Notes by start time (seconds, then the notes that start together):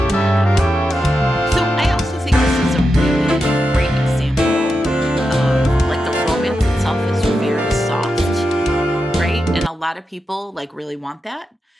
Already playing: C#3 C#4 E4 G4 A4 C#5 G5
0.00 C#4 E4
0.09 G2 G3 C#4 E4 G4 A4 E5, kick, ride
0.44 D4 F4 G4 A#4 F5
0.57 E2 C#4 E4 G4 A4 C#5 G5, kick, hi-hat pedal, ride
0.90 A3 C4 D4 F4 A4 C5 F5, ride
1.03 D2 D3 C4 F4, kick, ride
1.20 C2
1.35 A1
1.52 A2, kick, hi-hat pedal, ride
1.84 kick, ride
1.99 F2, kick, ride
2.32 D3 F3 A3 C4, kick, crash
2.46 E2, hi-hat pedal
2.62 D2, high tom
2.78 C2, high tom
2.94 D2 F3 A3 C4 D4 E4 A4, kick, crash
3.27 F3 A3 C4 E4, snare
3.41 C#2 F3 A3 C4 D4 A4 C5 D5 F5, kick, snare, hi-hat pedal, ride
3.74 D3 F3 A3 C4, kick, crash
3.90 C2
4.37 E2 A3 C4 D4 E4, kick, snare, hi-hat pedal, ride
4.70 ride
4.84 D2 F3 A3 C4 D4 F4 A4 E5, kick, ride
5.00 snare
5.16 D3 F3 A3 C4, snare
5.32 C2, kick, snare, hi-hat pedal, ride
5.65 C3 D3 A3 F4, kick, ride
5.80 E2, kick, ride
6.12 A4 C5 D5 F5, ride
6.27 F2 D3 F3 G#3 B3, kick, snare, hi-hat pedal, ride
6.52 A3
6.60 D3 F3 G3 A#3, kick, crash
6.76 G2
7.21 A2 D3 F3 G3 A3 A#3 D4 F4 A4, kick, snare, hi-hat pedal, ride
7.56 G4 A#4 D5 F5
7.70 A#2 D3 F3 G3, kick, ride
8.02 G3 A#3 D4 F4, ride
8.18 F2, kick, snare, hi-hat pedal, ride
8.51 ride
8.66 D2 A4 C5 D5 F5, kick, ride
9.14 E2, kick, snare, hi-hat pedal, ride
9.46 E3 F3 C4 D4 A4, ride
9.61 D2, kick, ride